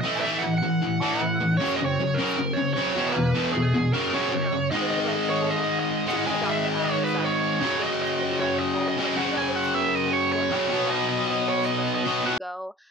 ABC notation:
X:1
M:4/4
L:1/16
Q:1/4=155
K:G#m
V:1 name="Lead electric guitar"
d2 e2 f2 f8- f2 | c2 d c3 A4 c2 c4 | B4 G4 A2 c6 | d2 d4 c2 d3 d3 f2 |
g2 e2 d2 c2 B2 c6 | d2 d4 c2 d3 d3 f2 | g2 f2 e2 d2 c2 c6 | d2 d4 c2 d3 d3 f2 |]
V:2 name="Distorted electric guitar" clef=bass
[=A,,E,=A,]2 [A,,E,A,]2 [A,,E,]2 [A,,E,]2 [A,,E,]2 [A,,E,A,]2 [A,,E,]2 [A,,E,]2 | [F,,C,F,]2 [F,,C,]2 [F,,C,]2 [F,,C,F,]2 [F,,C,]2 [F,,C,]2 [F,,C,F,]2 [E,,B,,E,]2 | [E,,B,,]2 [E,,B,,E,]2 [E,,B,,]2 [E,,B,,]2 [F,,C,F,]2 [F,,C,F,]2 [F,,C,]2 [F,,C,]2 | [G,,D,G,]12- [G,,D,G,]2 [G,,D,G,]2 |
[G,,D,G,]12- [G,,D,G,]2 [F,,C,F,]2- | [F,,C,F,]12 [F,,C,F,]2 [F,,C,F,]2- | [F,,C,F,]12 [F,,C,F,]2 [B,,F,B,]2- | [B,,F,B,]12 [B,,F,B,]2 [B,,F,B,]2 |]